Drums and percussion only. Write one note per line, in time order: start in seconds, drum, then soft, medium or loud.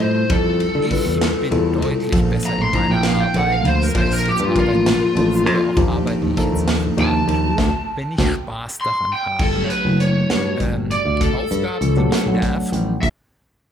0.00 ride medium
0.30 kick loud
0.30 ride medium
0.60 ride medium
0.91 kick medium
0.91 ride medium
1.21 snare loud
1.21 ride medium
1.52 ride medium
1.82 ride medium
2.12 kick loud
2.12 ride medium
2.43 ride medium
2.73 kick medium
2.73 ride medium
3.03 snare loud
3.03 ride medium
3.34 ride medium
3.65 ride medium
3.95 kick loud
3.95 ride medium
4.25 ride medium
4.56 kick medium
4.56 ride medium
4.86 snare loud
4.86 ride medium
5.17 ride medium
5.47 ride medium
5.77 kick loud
5.77 ride medium
6.07 ride medium
6.37 kick medium
6.37 ride medium
6.68 snare loud
6.68 ride medium
6.98 ride medium
7.29 ride medium
7.58 kick loud
7.58 snare loud
8.18 kick loud
8.18 snare loud
9.39 kick loud
9.39 crash medium
9.70 closed hi-hat medium
10.00 closed hi-hat medium
10.30 snare loud
10.30 closed hi-hat medium
10.60 kick medium
10.60 closed hi-hat medium
10.91 closed hi-hat medium
11.21 kick loud
11.21 closed hi-hat medium
11.51 closed hi-hat medium
11.82 closed hi-hat medium
12.12 snare loud
12.12 closed hi-hat medium
12.42 kick medium
12.42 closed hi-hat medium
12.73 closed hi-hat medium
13.03 kick loud
13.03 closed hi-hat medium